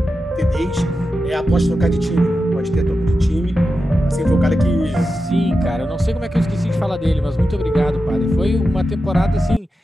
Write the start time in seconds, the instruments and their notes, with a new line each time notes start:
0.07 upright bass G1, tine electric piano D5, ride, high conga, maracas
0.29 tine electric piano C5, maracas
0.42 kick, ride, maracas
0.55 tine electric piano A#4
0.65 high conga, maracas
0.77 upright bass B1, snare, hi-hat pedal, ride, maracas
0.99 snare, maracas
1.13 tine electric piano G4, snare, ride, low conga, maracas
1.34 muted upright bass stroke, maracas
1.47 upright bass C2, tine electric piano F3 A#3 D4, kick, ride, maracas
1.69 maracas
1.81 tine electric piano G#4, kick, ride, maracas
2.04 snare, ride, maracas
2.17 upright bass G1, tine electric piano A4, snare, hi-hat pedal, ride, high conga, maracas
2.39 maracas
2.52 tine electric piano G4, ride, low conga, maracas
2.73 kick, ride, high conga, maracas
2.86 upright bass A#1, ride, high conga, maracas
3.07 kick, maracas
3.21 kick, ride, maracas
3.44 ride, high conga, maracas
3.56 upright bass F#1, tine electric piano C5, snare, hi-hat pedal, ride, maracas
3.78 snare, maracas
3.90 tine electric piano D5, kick, snare, ride, high conga, low conga, maracas
4.12 tine electric piano A#4, muted upright bass stroke, ride, maracas
4.24 upright bass G1, tine electric piano F3 A3 A#3 C4 C5, kick, ride, maracas
4.48 maracas
4.60 tine electric piano D5, kick, ride, maracas
4.81 tine electric piano D#5, maracas
4.94 upright bass A#1, tine electric piano F5, snare, hi-hat pedal, ride, high conga, maracas
5.18 maracas
5.29 tine electric piano F3 A3 A#3 C4, ride, low conga, maracas
5.51 tine electric piano D#5, muted upright bass stroke, kick, ride, maracas
5.64 upright bass A1, tine electric piano D5, ride, high conga, maracas
5.87 maracas
6.00 kick, ride, maracas
6.23 high conga, maracas
6.35 upright bass A1, snare, hi-hat pedal, ride, maracas
6.56 snare, maracas
6.69 tine electric piano C5, snare, ride, low conga, maracas
6.92 muted upright bass stroke, maracas
7.05 upright bass A#1, kick, ride, maracas
7.26 maracas
7.39 tine electric piano A#4, kick, ride, maracas
7.61 tine electric piano A4, maracas
7.75 upright bass A1, snare, hi-hat pedal, ride, high conga, maracas
7.97 maracas
8.09 tine electric piano D3 A3 C4, ride, low conga, maracas
8.32 kick, ride, maracas
8.44 upright bass D2, ride, high conga, maracas
8.65 kick, maracas
8.79 ride, maracas
9.03 high conga, maracas
9.14 upright bass F#1, tine electric piano F5, snare, hi-hat pedal, ride, maracas
9.36 tine electric piano D#5, snare, maracas
9.50 upright bass G1, tine electric piano F3 A3 A#3 C4 F5, kick, snare, ride, low conga, maracas